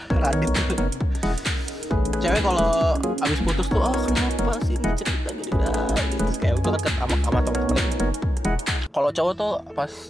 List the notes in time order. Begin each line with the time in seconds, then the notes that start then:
0.10 B1 B3 D#4 A#4 C#5, kick
0.25 closed hi-hat
0.33 B3 D#4 A#4 C#5, cross-stick, closed hi-hat
0.47 B1, closed hi-hat
0.55 kick, clap
0.70 closed hi-hat
0.78 F#1 B3 D#4 A#4 C#5, closed hi-hat
0.92 closed hi-hat
1.00 kick
1.15 cross-stick, closed hi-hat
1.23 E1 E4 G#4 D#5 F#5, closed hi-hat
1.38 closed hi-hat
1.46 kick, clap, closed hi-hat
1.68 C#4, closed hi-hat
1.83 closed hi-hat
1.91 A1 A3 C#4 G#4 B4, kick
2.05 closed hi-hat
2.13 A3 C#4 G#4 B4, cross-stick, closed hi-hat
2.20 G#5
2.28 A1, closed hi-hat
2.36 kick, clap, closed hi-hat
2.51 closed hi-hat
2.58 E1 A3 C#4 G#4 B4, closed hi-hat
2.73 closed hi-hat
2.81 kick
2.95 cross-stick, closed hi-hat
3.03 F#3 A#3 F4 G#4, closed hi-hat
3.18 closed hi-hat
3.26 kick, clap
3.40 F#1
3.49 clap, closed hi-hat
3.63 closed hi-hat
3.71 B1 B3 D#4 A#4 C#5, kick
3.86 closed hi-hat
3.94 B3 D#4 A#4 C#5, cross-stick, closed hi-hat
4.08 B1, closed hi-hat
4.16 kick, clap
4.31 closed hi-hat
4.39 F#1 B3 D#4 A#4 C#5, closed hi-hat
4.53 closed hi-hat
4.61 kick
4.76 cross-stick, closed hi-hat
4.84 E1 E4 G#4 D#5 F#5, closed hi-hat
4.94 G#5
4.98 closed hi-hat
5.06 kick, clap, closed hi-hat
5.29 C#4, closed hi-hat
5.44 closed hi-hat
5.52 A1 A3 C#4 G#4 B4, kick
5.66 closed hi-hat
5.74 A3 C#4 G#4 B4, cross-stick, closed hi-hat
5.89 A1, closed hi-hat
5.97 kick, clap, closed hi-hat
6.12 closed hi-hat
6.19 E1 A3 C#4 G#4 B4, closed hi-hat
6.34 closed hi-hat
6.42 F#2, kick
6.57 cross-stick, closed hi-hat
6.64 F#3 A#3 F4 G#4, closed hi-hat
6.79 closed hi-hat
6.87 kick, clap
7.10 C#2, clap, closed hi-hat
7.24 closed hi-hat
7.32 B1 B3 D#4 A#4 C#5, kick
7.47 closed hi-hat
7.55 B3 D#4 A#4 C#5, cross-stick, closed hi-hat
7.69 B1, closed hi-hat
7.77 kick, clap
7.92 closed hi-hat
8.00 F#1 B3 D#4 A#4 C#5, closed hi-hat
8.14 closed hi-hat
8.22 kick
8.37 cross-stick, closed hi-hat
8.45 E1 E4 G#4 D#5 F#5, closed hi-hat
8.59 closed hi-hat
8.67 kick, clap, closed hi-hat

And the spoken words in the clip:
Radit tuh yang cewek kalau abis putus tuh oh kenapa sih ini cerita gini-gini gitu kayak itu kan sama, sama teman-temannya gitu kalau cowok tuh pas